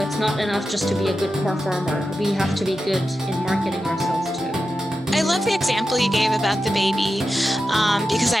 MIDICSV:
0, 0, Header, 1, 5, 480
1, 0, Start_track
1, 0, Key_signature, 0, "major"
1, 0, Tempo, 532387
1, 738, Time_signature, 4, 2, 24, 8
1, 7514, End_track
2, 0, Start_track
2, 0, Title_t, "Flute"
2, 0, Program_c, 0, 73
2, 0, Note_on_c, 0, 62, 83
2, 456, Note_off_c, 0, 62, 0
2, 722, Note_on_c, 0, 71, 110
2, 951, Note_on_c, 0, 68, 90
2, 964, Note_off_c, 0, 71, 0
2, 1061, Note_on_c, 0, 67, 88
2, 1074, Note_off_c, 0, 68, 0
2, 1314, Note_off_c, 0, 67, 0
2, 1319, Note_on_c, 0, 63, 81
2, 1437, Note_on_c, 0, 62, 82
2, 1450, Note_off_c, 0, 63, 0
2, 2167, Note_off_c, 0, 62, 0
2, 2881, Note_on_c, 0, 79, 81
2, 2992, Note_on_c, 0, 81, 93
2, 3006, Note_off_c, 0, 79, 0
2, 3118, Note_off_c, 0, 81, 0
2, 3123, Note_on_c, 0, 81, 93
2, 3349, Note_on_c, 0, 79, 87
2, 3362, Note_off_c, 0, 81, 0
2, 3450, Note_off_c, 0, 79, 0
2, 3455, Note_on_c, 0, 83, 101
2, 3584, Note_off_c, 0, 83, 0
2, 3590, Note_on_c, 0, 81, 100
2, 3826, Note_off_c, 0, 81, 0
2, 3832, Note_on_c, 0, 77, 76
2, 3940, Note_on_c, 0, 79, 85
2, 3953, Note_off_c, 0, 77, 0
2, 4077, Note_on_c, 0, 81, 72
2, 4091, Note_off_c, 0, 79, 0
2, 4448, Note_off_c, 0, 81, 0
2, 4820, Note_on_c, 0, 79, 81
2, 4928, Note_on_c, 0, 81, 92
2, 4942, Note_off_c, 0, 79, 0
2, 5053, Note_off_c, 0, 81, 0
2, 5060, Note_on_c, 0, 81, 95
2, 5295, Note_on_c, 0, 79, 94
2, 5309, Note_off_c, 0, 81, 0
2, 5399, Note_on_c, 0, 83, 102
2, 5413, Note_off_c, 0, 79, 0
2, 5530, Note_on_c, 0, 81, 100
2, 5544, Note_off_c, 0, 83, 0
2, 5760, Note_off_c, 0, 81, 0
2, 5765, Note_on_c, 0, 77, 84
2, 5872, Note_on_c, 0, 79, 94
2, 5886, Note_off_c, 0, 77, 0
2, 6001, Note_on_c, 0, 81, 79
2, 6015, Note_off_c, 0, 79, 0
2, 6370, Note_off_c, 0, 81, 0
2, 6722, Note_on_c, 0, 79, 87
2, 6831, Note_on_c, 0, 83, 100
2, 6844, Note_off_c, 0, 79, 0
2, 6978, Note_on_c, 0, 84, 105
2, 6992, Note_off_c, 0, 83, 0
2, 7108, Note_on_c, 0, 83, 95
2, 7121, Note_off_c, 0, 84, 0
2, 7206, Note_on_c, 0, 81, 98
2, 7220, Note_off_c, 0, 83, 0
2, 7453, Note_off_c, 0, 81, 0
2, 7461, Note_on_c, 0, 77, 91
2, 7514, Note_off_c, 0, 77, 0
2, 7514, End_track
3, 0, Start_track
3, 0, Title_t, "Nylon-string guitar"
3, 0, Program_c, 1, 24
3, 0, Note_on_c, 1, 50, 54
3, 0, Note_on_c, 1, 57, 57
3, 0, Note_on_c, 1, 60, 57
3, 0, Note_on_c, 1, 66, 75
3, 93, Note_off_c, 1, 57, 0
3, 94, Note_off_c, 1, 60, 0
3, 97, Note_off_c, 1, 66, 0
3, 126, Note_on_c, 1, 57, 56
3, 130, Note_on_c, 1, 60, 58
3, 131, Note_on_c, 1, 66, 65
3, 237, Note_off_c, 1, 50, 0
3, 257, Note_on_c, 1, 45, 56
3, 454, Note_off_c, 1, 57, 0
3, 454, Note_off_c, 1, 60, 0
3, 456, Note_off_c, 1, 66, 0
3, 486, Note_on_c, 1, 57, 53
3, 488, Note_on_c, 1, 60, 58
3, 492, Note_on_c, 1, 66, 68
3, 634, Note_off_c, 1, 57, 0
3, 634, Note_off_c, 1, 60, 0
3, 635, Note_off_c, 1, 66, 0
3, 714, Note_off_c, 1, 45, 0
3, 727, Note_on_c, 1, 43, 59
3, 734, Note_on_c, 1, 59, 50
3, 735, Note_on_c, 1, 53, 58
3, 739, Note_on_c, 1, 62, 60
3, 806, Note_off_c, 1, 53, 0
3, 808, Note_off_c, 1, 59, 0
3, 810, Note_off_c, 1, 62, 0
3, 854, Note_on_c, 1, 53, 61
3, 858, Note_on_c, 1, 59, 61
3, 864, Note_on_c, 1, 62, 74
3, 1178, Note_off_c, 1, 53, 0
3, 1178, Note_off_c, 1, 59, 0
3, 1182, Note_off_c, 1, 62, 0
3, 1189, Note_off_c, 1, 43, 0
3, 1208, Note_on_c, 1, 50, 57
3, 1211, Note_on_c, 1, 53, 58
3, 1216, Note_on_c, 1, 59, 62
3, 1217, Note_on_c, 1, 62, 65
3, 1523, Note_off_c, 1, 53, 0
3, 1524, Note_off_c, 1, 59, 0
3, 1527, Note_off_c, 1, 62, 0
3, 1670, Note_off_c, 1, 50, 0
3, 1686, Note_on_c, 1, 43, 60
3, 1690, Note_on_c, 1, 53, 57
3, 1691, Note_on_c, 1, 59, 58
3, 1697, Note_on_c, 1, 62, 68
3, 1894, Note_off_c, 1, 53, 0
3, 1896, Note_off_c, 1, 59, 0
3, 1898, Note_off_c, 1, 62, 0
3, 1925, Note_on_c, 1, 53, 53
3, 1928, Note_on_c, 1, 59, 50
3, 1932, Note_on_c, 1, 62, 55
3, 2073, Note_off_c, 1, 53, 0
3, 2073, Note_off_c, 1, 59, 0
3, 2076, Note_off_c, 1, 62, 0
3, 2148, Note_off_c, 1, 43, 0
3, 2170, Note_on_c, 1, 50, 54
3, 2175, Note_on_c, 1, 53, 53
3, 2177, Note_on_c, 1, 59, 55
3, 2179, Note_on_c, 1, 62, 59
3, 2377, Note_off_c, 1, 59, 0
3, 2378, Note_off_c, 1, 53, 0
3, 2380, Note_off_c, 1, 62, 0
3, 2402, Note_on_c, 1, 53, 51
3, 2407, Note_on_c, 1, 59, 51
3, 2410, Note_on_c, 1, 62, 64
3, 2631, Note_off_c, 1, 50, 0
3, 2631, Note_off_c, 1, 53, 0
3, 2632, Note_off_c, 1, 59, 0
3, 2635, Note_off_c, 1, 62, 0
3, 2651, Note_on_c, 1, 48, 57
3, 2653, Note_on_c, 1, 55, 51
3, 2657, Note_on_c, 1, 64, 55
3, 2658, Note_on_c, 1, 57, 56
3, 2880, Note_off_c, 1, 55, 0
3, 2882, Note_off_c, 1, 57, 0
3, 2883, Note_off_c, 1, 64, 0
3, 2992, Note_on_c, 1, 55, 60
3, 2997, Note_on_c, 1, 57, 59
3, 3000, Note_on_c, 1, 64, 71
3, 3111, Note_off_c, 1, 48, 0
3, 3133, Note_on_c, 1, 43, 55
3, 3207, Note_off_c, 1, 55, 0
3, 3209, Note_off_c, 1, 57, 0
3, 3211, Note_off_c, 1, 64, 0
3, 3258, Note_on_c, 1, 55, 55
3, 3262, Note_on_c, 1, 57, 55
3, 3266, Note_on_c, 1, 64, 58
3, 3460, Note_off_c, 1, 55, 0
3, 3462, Note_off_c, 1, 57, 0
3, 3463, Note_off_c, 1, 64, 0
3, 3473, Note_on_c, 1, 60, 56
3, 3482, Note_on_c, 1, 64, 68
3, 3484, Note_on_c, 1, 69, 65
3, 3591, Note_off_c, 1, 43, 0
3, 3620, Note_on_c, 1, 53, 57
3, 3927, Note_off_c, 1, 60, 0
3, 3932, Note_off_c, 1, 64, 0
3, 3932, Note_off_c, 1, 69, 0
3, 3960, Note_on_c, 1, 60, 64
3, 3966, Note_on_c, 1, 64, 62
3, 3969, Note_on_c, 1, 69, 62
3, 4075, Note_off_c, 1, 53, 0
3, 4113, Note_on_c, 1, 48, 58
3, 4171, Note_off_c, 1, 60, 0
3, 4174, Note_off_c, 1, 64, 0
3, 4175, Note_off_c, 1, 69, 0
3, 4226, Note_on_c, 1, 60, 62
3, 4233, Note_on_c, 1, 64, 67
3, 4235, Note_on_c, 1, 69, 65
3, 4544, Note_off_c, 1, 60, 0
3, 4547, Note_off_c, 1, 64, 0
3, 4547, Note_off_c, 1, 69, 0
3, 4561, Note_off_c, 1, 48, 0
3, 4584, Note_on_c, 1, 55, 54
3, 4584, Note_on_c, 1, 62, 52
3, 4589, Note_on_c, 1, 65, 51
3, 4593, Note_on_c, 1, 71, 61
3, 4662, Note_off_c, 1, 62, 0
3, 4665, Note_off_c, 1, 65, 0
3, 4667, Note_off_c, 1, 71, 0
3, 4705, Note_on_c, 1, 62, 68
3, 4710, Note_on_c, 1, 65, 69
3, 4710, Note_on_c, 1, 71, 64
3, 4784, Note_off_c, 1, 62, 0
3, 4784, Note_off_c, 1, 65, 0
3, 4786, Note_off_c, 1, 71, 0
3, 4814, Note_on_c, 1, 62, 59
3, 4819, Note_on_c, 1, 65, 56
3, 4820, Note_on_c, 1, 71, 66
3, 5018, Note_off_c, 1, 62, 0
3, 5019, Note_off_c, 1, 65, 0
3, 5021, Note_off_c, 1, 71, 0
3, 5038, Note_off_c, 1, 55, 0
3, 5057, Note_on_c, 1, 50, 60
3, 5058, Note_on_c, 1, 62, 58
3, 5060, Note_on_c, 1, 65, 56
3, 5068, Note_on_c, 1, 71, 65
3, 5499, Note_off_c, 1, 62, 0
3, 5501, Note_off_c, 1, 65, 0
3, 5505, Note_off_c, 1, 71, 0
3, 5514, Note_off_c, 1, 50, 0
3, 5531, Note_on_c, 1, 48, 57
3, 5534, Note_on_c, 1, 55, 61
3, 5540, Note_on_c, 1, 62, 56
3, 5544, Note_on_c, 1, 64, 61
3, 5857, Note_off_c, 1, 55, 0
3, 5858, Note_off_c, 1, 62, 0
3, 5863, Note_off_c, 1, 64, 0
3, 5880, Note_on_c, 1, 55, 61
3, 5885, Note_on_c, 1, 62, 60
3, 5889, Note_on_c, 1, 64, 61
3, 5971, Note_off_c, 1, 55, 0
3, 5973, Note_off_c, 1, 62, 0
3, 5975, Note_off_c, 1, 64, 0
3, 5992, Note_off_c, 1, 48, 0
3, 6026, Note_on_c, 1, 55, 63
3, 6031, Note_off_c, 1, 55, 0
3, 6031, Note_on_c, 1, 55, 52
3, 6032, Note_on_c, 1, 62, 54
3, 6035, Note_on_c, 1, 64, 61
3, 6165, Note_off_c, 1, 62, 0
3, 6167, Note_off_c, 1, 64, 0
3, 6242, Note_off_c, 1, 55, 0
3, 6253, Note_on_c, 1, 55, 64
3, 6257, Note_on_c, 1, 62, 57
3, 6262, Note_on_c, 1, 64, 64
3, 6477, Note_off_c, 1, 55, 0
3, 6479, Note_off_c, 1, 62, 0
3, 6481, Note_off_c, 1, 64, 0
3, 6504, Note_on_c, 1, 48, 57
3, 6507, Note_on_c, 1, 55, 55
3, 6511, Note_on_c, 1, 64, 62
3, 6514, Note_on_c, 1, 57, 56
3, 6584, Note_off_c, 1, 55, 0
3, 6585, Note_off_c, 1, 57, 0
3, 6587, Note_off_c, 1, 64, 0
3, 6623, Note_on_c, 1, 55, 68
3, 6629, Note_on_c, 1, 57, 62
3, 6633, Note_on_c, 1, 64, 67
3, 6943, Note_off_c, 1, 55, 0
3, 6944, Note_off_c, 1, 57, 0
3, 6947, Note_off_c, 1, 64, 0
3, 6958, Note_off_c, 1, 48, 0
3, 6973, Note_on_c, 1, 48, 64
3, 6975, Note_on_c, 1, 55, 56
3, 6979, Note_on_c, 1, 57, 62
3, 6985, Note_on_c, 1, 64, 70
3, 7201, Note_off_c, 1, 55, 0
3, 7204, Note_off_c, 1, 57, 0
3, 7205, Note_off_c, 1, 64, 0
3, 7320, Note_on_c, 1, 60, 61
3, 7324, Note_on_c, 1, 65, 63
3, 7328, Note_on_c, 1, 69, 69
3, 7432, Note_off_c, 1, 48, 0
3, 7448, Note_on_c, 1, 53, 63
3, 7514, Note_off_c, 1, 53, 0
3, 7514, Note_off_c, 1, 60, 0
3, 7514, Note_off_c, 1, 65, 0
3, 7514, Note_off_c, 1, 69, 0
3, 7514, End_track
4, 0, Start_track
4, 0, Title_t, "Nylon-string guitar"
4, 0, Program_c, 2, 24
4, 0, Note_on_c, 2, 50, 86
4, 181, Note_off_c, 2, 50, 0
4, 253, Note_on_c, 2, 50, 92
4, 357, Note_off_c, 2, 50, 0
4, 381, Note_on_c, 2, 45, 80
4, 686, Note_off_c, 2, 45, 0
4, 731, Note_on_c, 2, 43, 96
4, 1214, Note_off_c, 2, 43, 0
4, 1214, Note_on_c, 2, 55, 82
4, 1624, Note_off_c, 2, 55, 0
4, 1690, Note_on_c, 2, 50, 86
4, 2173, Note_on_c, 2, 43, 91
4, 2174, Note_off_c, 2, 50, 0
4, 2277, Note_off_c, 2, 43, 0
4, 2295, Note_on_c, 2, 50, 70
4, 2602, Note_off_c, 2, 50, 0
4, 2650, Note_on_c, 2, 48, 79
4, 3061, Note_off_c, 2, 48, 0
4, 3130, Note_on_c, 2, 55, 84
4, 3439, Note_off_c, 2, 55, 0
4, 3476, Note_on_c, 2, 52, 90
4, 3587, Note_off_c, 2, 52, 0
4, 3612, Note_on_c, 2, 53, 85
4, 4023, Note_off_c, 2, 53, 0
4, 4094, Note_on_c, 2, 53, 86
4, 4504, Note_off_c, 2, 53, 0
4, 4573, Note_on_c, 2, 55, 93
4, 4983, Note_off_c, 2, 55, 0
4, 5054, Note_on_c, 2, 50, 81
4, 5362, Note_off_c, 2, 50, 0
4, 5392, Note_on_c, 2, 55, 90
4, 5506, Note_off_c, 2, 55, 0
4, 5528, Note_on_c, 2, 48, 83
4, 5941, Note_off_c, 2, 48, 0
4, 6013, Note_on_c, 2, 55, 98
4, 6424, Note_off_c, 2, 55, 0
4, 6492, Note_on_c, 2, 48, 87
4, 6903, Note_off_c, 2, 48, 0
4, 6976, Note_on_c, 2, 52, 82
4, 7283, Note_off_c, 2, 52, 0
4, 7316, Note_on_c, 2, 52, 97
4, 7428, Note_off_c, 2, 52, 0
4, 7457, Note_on_c, 2, 53, 97
4, 7514, Note_off_c, 2, 53, 0
4, 7514, End_track
5, 0, Start_track
5, 0, Title_t, "Pandeiro"
5, 2, Note_on_c, 9, 54, 53
5, 92, Note_off_c, 9, 54, 0
5, 110, Note_on_c, 9, 54, 66
5, 200, Note_off_c, 9, 54, 0
5, 248, Note_on_c, 9, 54, 81
5, 338, Note_off_c, 9, 54, 0
5, 378, Note_on_c, 9, 54, 30
5, 468, Note_off_c, 9, 54, 0
5, 482, Note_on_c, 9, 54, 64
5, 572, Note_off_c, 9, 54, 0
5, 593, Note_on_c, 9, 54, 68
5, 684, Note_off_c, 9, 54, 0
5, 731, Note_on_c, 9, 54, 78
5, 821, Note_off_c, 9, 54, 0
5, 858, Note_on_c, 9, 54, 37
5, 949, Note_off_c, 9, 54, 0
5, 961, Note_on_c, 9, 54, 59
5, 1051, Note_off_c, 9, 54, 0
5, 1067, Note_on_c, 9, 54, 71
5, 1157, Note_off_c, 9, 54, 0
5, 1207, Note_on_c, 9, 54, 75
5, 1298, Note_off_c, 9, 54, 0
5, 1329, Note_on_c, 9, 54, 34
5, 1419, Note_off_c, 9, 54, 0
5, 1435, Note_on_c, 9, 54, 60
5, 1525, Note_off_c, 9, 54, 0
5, 1548, Note_on_c, 9, 54, 64
5, 1638, Note_off_c, 9, 54, 0
5, 1692, Note_on_c, 9, 54, 90
5, 1782, Note_off_c, 9, 54, 0
5, 1815, Note_on_c, 9, 54, 34
5, 1906, Note_off_c, 9, 54, 0
5, 1915, Note_on_c, 9, 54, 49
5, 2005, Note_off_c, 9, 54, 0
5, 2024, Note_on_c, 9, 54, 68
5, 2114, Note_off_c, 9, 54, 0
5, 2160, Note_on_c, 9, 54, 84
5, 2250, Note_off_c, 9, 54, 0
5, 2288, Note_on_c, 9, 54, 32
5, 2378, Note_off_c, 9, 54, 0
5, 2395, Note_on_c, 9, 54, 60
5, 2485, Note_off_c, 9, 54, 0
5, 2507, Note_on_c, 9, 54, 76
5, 2597, Note_off_c, 9, 54, 0
5, 2646, Note_on_c, 9, 54, 84
5, 2736, Note_off_c, 9, 54, 0
5, 2777, Note_on_c, 9, 54, 32
5, 2867, Note_off_c, 9, 54, 0
5, 2881, Note_on_c, 9, 54, 64
5, 2971, Note_off_c, 9, 54, 0
5, 2994, Note_on_c, 9, 54, 59
5, 3084, Note_off_c, 9, 54, 0
5, 3134, Note_on_c, 9, 54, 80
5, 3224, Note_off_c, 9, 54, 0
5, 3257, Note_on_c, 9, 54, 32
5, 3347, Note_off_c, 9, 54, 0
5, 3354, Note_on_c, 9, 54, 67
5, 3444, Note_off_c, 9, 54, 0
5, 3470, Note_on_c, 9, 54, 55
5, 3560, Note_off_c, 9, 54, 0
5, 3606, Note_on_c, 9, 54, 80
5, 3696, Note_off_c, 9, 54, 0
5, 3732, Note_on_c, 9, 54, 33
5, 3823, Note_off_c, 9, 54, 0
5, 3837, Note_on_c, 9, 54, 65
5, 3928, Note_off_c, 9, 54, 0
5, 3951, Note_on_c, 9, 54, 55
5, 4041, Note_off_c, 9, 54, 0
5, 4092, Note_on_c, 9, 54, 88
5, 4182, Note_off_c, 9, 54, 0
5, 4218, Note_on_c, 9, 54, 29
5, 4309, Note_off_c, 9, 54, 0
5, 4319, Note_on_c, 9, 54, 67
5, 4409, Note_off_c, 9, 54, 0
5, 4432, Note_on_c, 9, 54, 64
5, 4523, Note_off_c, 9, 54, 0
5, 4572, Note_on_c, 9, 54, 89
5, 4662, Note_off_c, 9, 54, 0
5, 4698, Note_on_c, 9, 54, 34
5, 4788, Note_off_c, 9, 54, 0
5, 4804, Note_on_c, 9, 54, 68
5, 4894, Note_off_c, 9, 54, 0
5, 4920, Note_on_c, 9, 54, 59
5, 5010, Note_off_c, 9, 54, 0
5, 5055, Note_on_c, 9, 54, 83
5, 5146, Note_off_c, 9, 54, 0
5, 5184, Note_on_c, 9, 54, 34
5, 5274, Note_off_c, 9, 54, 0
5, 5289, Note_on_c, 9, 54, 66
5, 5379, Note_off_c, 9, 54, 0
5, 5395, Note_on_c, 9, 54, 58
5, 5485, Note_off_c, 9, 54, 0
5, 5530, Note_on_c, 9, 54, 87
5, 5620, Note_off_c, 9, 54, 0
5, 5658, Note_on_c, 9, 54, 35
5, 5748, Note_off_c, 9, 54, 0
5, 5761, Note_on_c, 9, 54, 60
5, 5851, Note_off_c, 9, 54, 0
5, 5878, Note_on_c, 9, 54, 61
5, 5968, Note_off_c, 9, 54, 0
5, 6012, Note_on_c, 9, 54, 86
5, 6103, Note_off_c, 9, 54, 0
5, 6144, Note_on_c, 9, 54, 29
5, 6235, Note_off_c, 9, 54, 0
5, 6246, Note_on_c, 9, 54, 67
5, 6336, Note_off_c, 9, 54, 0
5, 6358, Note_on_c, 9, 54, 63
5, 6448, Note_off_c, 9, 54, 0
5, 6494, Note_on_c, 9, 54, 85
5, 6584, Note_off_c, 9, 54, 0
5, 6624, Note_on_c, 9, 54, 35
5, 6714, Note_off_c, 9, 54, 0
5, 6722, Note_on_c, 9, 54, 71
5, 6812, Note_off_c, 9, 54, 0
5, 6836, Note_on_c, 9, 54, 57
5, 6927, Note_off_c, 9, 54, 0
5, 6979, Note_on_c, 9, 54, 83
5, 7069, Note_off_c, 9, 54, 0
5, 7104, Note_on_c, 9, 54, 33
5, 7194, Note_off_c, 9, 54, 0
5, 7204, Note_on_c, 9, 54, 68
5, 7294, Note_off_c, 9, 54, 0
5, 7316, Note_on_c, 9, 54, 61
5, 7406, Note_off_c, 9, 54, 0
5, 7447, Note_on_c, 9, 54, 87
5, 7514, Note_off_c, 9, 54, 0
5, 7514, End_track
0, 0, End_of_file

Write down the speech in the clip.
it's not enough just to be a good performer. We have to be good in marketing ourselves too. I love the example you gave about the baby um, because I